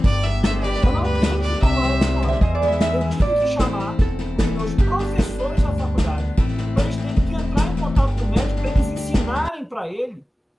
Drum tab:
HH |----p-------p---|----p-------p---|----p-------p---|----p-------p---|
SD |o-o-o-ooo-ooo-oo|o-o-o-ooo-ooo-oo|o-o-o-o-o-o-o-o-|o-o-o-o-o-o-o-o-|
BD |o-------o-------|o-------o-------|o---o---o---o---|o---o---o---o---|

HH |----p-------p---|----p-------p---|
SD |ooo-o-ooo-o-o-o-|ooo-o-ooo-o-o-oo|
BD |o---o---o---o---|o---o---o---o---|